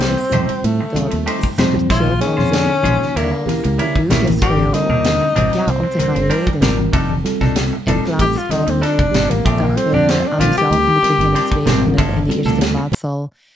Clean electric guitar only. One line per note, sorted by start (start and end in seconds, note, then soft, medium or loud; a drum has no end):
0.01 muted clean electric guitar stroke soft
0.17 muted clean electric guitar stroke soft
0.33 0.49 A3 medium
0.33 0.49 D#4 medium
0.33 0.48 G4 medium
0.33 0.48 C5 medium
0.50 muted clean electric guitar stroke soft
0.81 muted clean electric guitar stroke soft
0.96 muted clean electric guitar stroke soft
1.11 muted clean electric guitar stroke soft
1.26 1.46 A3 medium
1.26 1.46 D#4 medium
1.26 1.46 G4 medium
1.26 1.47 C5 medium
1.58 1.75 A3 medium
1.58 1.74 D#4 medium
1.58 1.74 G4 medium
1.58 1.74 C5 medium
1.75 muted clean electric guitar stroke soft
1.90 2.09 G#3 medium
1.90 2.10 C#4 medium
1.90 2.10 F4 medium
1.90 2.10 C5 medium
2.21 muted clean electric guitar stroke soft
2.37 2.51 C#4 soft
2.37 2.51 F4 medium
2.37 2.51 C5 medium
2.52 muted clean electric guitar stroke soft
2.69 muted clean electric guitar stroke soft
2.83 3.00 G#3 medium
2.83 3.00 C#4 medium
2.83 3.00 F4 medium
2.83 3.00 C5 medium
3.01 muted clean electric guitar stroke soft
3.16 3.32 G3 medium
3.16 3.32 C#4 medium
3.16 3.32 E4 medium
3.16 3.31 A#4 medium
3.32 muted clean electric guitar stroke soft
3.48 muted clean electric guitar stroke soft
3.64 muted clean electric guitar stroke soft
3.78 3.98 G3 medium
3.78 3.98 C#4 medium
3.78 3.98 E4 medium
3.78 3.99 A#4 medium
4.10 4.27 G3 medium
4.10 4.27 C#4 medium
4.10 4.27 E4 medium
4.10 4.27 A#4 medium
4.28 muted clean electric guitar stroke soft
4.42 4.61 G3 medium
4.42 4.62 C4 medium
4.42 4.62 D4 medium
4.42 4.62 A#4 medium
4.74 muted clean electric guitar stroke soft
4.90 5.04 C4 soft
4.90 5.04 D4 medium
4.90 5.04 A#4 medium
5.05 muted clean electric guitar stroke soft
5.21 muted clean electric guitar stroke soft
5.35 5.52 G3 medium
5.35 5.52 C4 medium
5.35 5.51 D4 medium
5.35 5.51 A#4 medium
5.52 muted clean electric guitar stroke soft
5.83 muted clean electric guitar stroke soft
5.99 muted clean electric guitar stroke soft
6.15 muted clean electric guitar stroke soft
6.30 6.49 G3 medium
6.30 6.49 C4 medium
6.30 6.50 D4 medium
6.30 6.50 A#4 medium
6.61 6.78 G3 medium
6.61 6.78 C4 medium
6.61 6.78 D4 medium
6.61 6.77 A#4 medium
6.79 muted clean electric guitar stroke soft
6.93 7.13 G3 medium
6.93 7.13 D4 medium
6.93 7.13 D#4 medium
6.93 7.13 A4 medium
7.26 muted clean electric guitar stroke soft
7.41 7.56 D4 soft
7.41 7.56 D#4 medium
7.41 7.56 A4 medium
7.56 muted clean electric guitar stroke soft
7.73 muted clean electric guitar stroke soft
7.88 8.04 G3 medium
7.88 8.04 D4 medium
7.88 8.04 D#4 medium
7.88 8.04 A4 medium
8.05 muted clean electric guitar stroke soft
8.36 muted clean electric guitar stroke soft
8.50 muted clean electric guitar stroke soft
8.67 muted clean electric guitar stroke soft
8.81 9.01 G3 medium
8.81 9.02 D4 medium
8.81 9.02 D#4 medium
8.81 9.02 A4 medium
9.14 9.31 G3 medium
9.14 9.30 D4 medium
9.14 9.30 D#4 medium
9.14 9.30 A4 medium
9.31 muted clean electric guitar stroke soft
9.45 9.65 F3 medium
9.45 9.65 C4 medium
9.45 9.65 D4 medium
9.45 9.65 G4 medium
9.77 muted clean electric guitar stroke soft
9.94 10.07 C4 soft
9.94 10.08 D4 soft
9.94 10.08 G4 medium
10.08 muted clean electric guitar stroke soft
10.25 muted clean electric guitar stroke soft
10.40 10.56 F3 medium
10.40 10.56 C4 medium
10.40 10.56 D4 medium
10.40 10.55 G4 medium
10.57 muted clean electric guitar stroke soft
10.88 muted clean electric guitar stroke soft
11.03 muted clean electric guitar stroke soft
11.20 muted clean electric guitar stroke soft
11.35 11.54 F3 medium
11.35 11.55 C4 medium
11.35 11.55 D4 medium
11.35 11.55 G4 medium
11.66 11.83 F3 medium
11.66 11.82 C4 medium
11.66 11.82 D4 medium
11.66 11.82 G4 medium
11.97 12.17 F3 medium
11.97 12.18 A#3 medium
11.97 12.18 D4 medium
11.97 12.18 A4 medium
12.29 muted clean electric guitar stroke soft
12.46 12.60 A#3 soft
12.46 12.61 D4 soft
12.46 12.60 A4 medium
12.61 muted clean electric guitar stroke soft
12.77 muted clean electric guitar stroke medium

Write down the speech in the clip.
is, dat super chill kan zijn, dat leuk is voor jou om, ja, om te gaan leiden. In plaats van dat je aan jezelf moet beginnen twijfelen in de eerste plaats al.